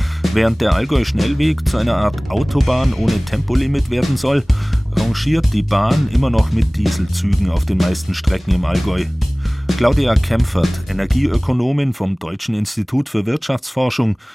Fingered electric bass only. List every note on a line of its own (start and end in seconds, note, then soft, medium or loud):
0.00 0.72 D#2 loud
0.72 1.05 C#2 loud
1.07 1.40 C#2 medium
1.43 1.65 D#2 medium
1.66 2.34 C#2 medium
2.37 2.59 G1 medium
2.61 2.94 F1 loud
2.96 3.29 F1 medium
3.31 3.53 G1 medium
3.55 4.46 F1 medium
4.50 4.83 G#1 loud
4.85 5.18 G#1 medium
5.20 5.42 A#1 medium
5.44 6.11 G#1 loud
6.15 6.37 C#2 medium
6.39 6.72 D#2 loud
6.74 7.07 D#2 medium
7.09 7.31 F2 medium
7.33 8.27 D#2 medium
8.27 8.60 C#2 loud
8.63 8.96 C#2 medium
8.98 9.20 D#2 medium
9.22 9.89 C#2 medium
9.93 10.15 G1 medium
10.16 10.49 F1 loud
10.52 10.85 F1 medium
10.87 11.09 G1 medium
11.11 11.54 F1 loud